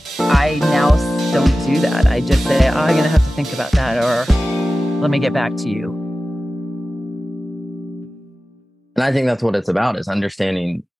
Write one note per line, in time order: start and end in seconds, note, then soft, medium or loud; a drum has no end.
0.05 open hi-hat medium
0.19 0.32 F3 medium
0.19 0.32 A#3 medium
0.19 0.33 D4 medium
0.19 0.33 A4 medium
0.33 kick loud
0.33 snare loud
0.61 1.29 F3 medium
0.61 1.29 A#3 medium
0.61 1.29 D4 medium
0.61 1.30 C5 loud
0.61 open hi-hat medium
0.90 kick loud
1.19 open hi-hat medium
1.32 2.42 F3 medium
1.32 2.42 A#3 medium
1.32 2.42 D4 medium
1.32 2.43 A4 medium
1.46 kick loud
1.46 snare loud
1.75 open hi-hat medium
2.03 kick loud
2.31 kick medium
2.31 snare medium
2.31 open hi-hat loud
2.45 2.84 F3 medium
2.45 2.84 A#3 medium
2.45 2.85 D4 medium
2.45 2.85 C5 medium
2.60 kick medium
2.60 snare loud
2.87 3.01 F3 medium
2.87 3.01 A#3 medium
2.87 3.02 D4 medium
2.87 3.02 A4 medium
2.87 open hi-hat medium
3.16 kick loud
3.45 open hi-hat medium
3.73 kick loud
3.73 snare loud
4.02 open hi-hat medium
4.28 8.01 F3 medium
4.28 8.02 A#3 medium
4.28 8.02 D4 medium
4.28 8.03 G4 medium
4.28 kick medium
4.28 snare medium
4.28 crash medium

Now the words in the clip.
I now don't do that. I just say, oh, I'm going to have to think about that, or let me get back to you. And I think that's what it's about is understanding